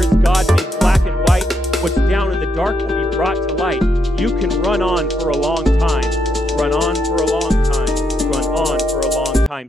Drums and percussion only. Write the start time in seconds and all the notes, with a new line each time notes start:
0.03 closed hi-hat
0.26 cross-stick, closed hi-hat
0.35 open hi-hat
0.49 closed hi-hat
0.58 snare
0.72 closed hi-hat
0.81 open hi-hat
0.95 kick, cross-stick, closed hi-hat
1.27 kick, open hi-hat
1.41 cross-stick, closed hi-hat
1.50 snare
1.64 closed hi-hat
1.73 snare, open hi-hat
1.87 closed hi-hat
1.96 shaker
2.11 shaker
2.20 shaker
2.33 closed hi-hat, shaker
2.43 shaker
2.56 closed hi-hat, shaker
2.66 shaker
2.80 closed hi-hat, shaker
2.89 shaker
3.03 shaker
3.12 shaker
3.26 closed hi-hat, shaker
3.35 shaker
3.49 closed hi-hat, shaker
3.58 shaker
3.72 closed hi-hat, shaker
3.81 shaker
3.95 shaker
4.04 shaker
4.18 closed hi-hat, shaker
4.27 shaker
4.41 closed hi-hat, shaker
4.50 shaker
4.64 closed hi-hat, shaker
4.74 shaker
4.87 shaker
4.97 shaker
5.10 closed hi-hat, shaker
5.20 shaker
5.34 closed hi-hat, shaker
5.43 shaker
5.57 closed hi-hat, shaker
5.66 shaker
5.80 shaker
5.89 shaker
6.03 closed hi-hat, shaker
6.12 shaker
6.26 closed hi-hat, shaker
6.35 shaker
6.49 closed hi-hat, shaker
6.58 shaker
6.72 shaker
6.81 shaker
6.95 closed hi-hat, shaker
7.04 shaker
7.18 closed hi-hat, shaker
7.27 shaker
7.41 closed hi-hat, shaker
7.50 shaker
7.64 shaker
7.73 shaker
7.87 closed hi-hat, shaker
7.96 shaker
8.10 closed hi-hat, shaker
8.19 shaker
8.33 closed hi-hat, shaker
8.42 shaker
8.56 shaker
8.66 shaker
8.79 closed hi-hat, shaker
8.89 shaker
9.03 closed hi-hat, shaker
9.12 shaker
9.26 closed hi-hat, shaker
9.35 shaker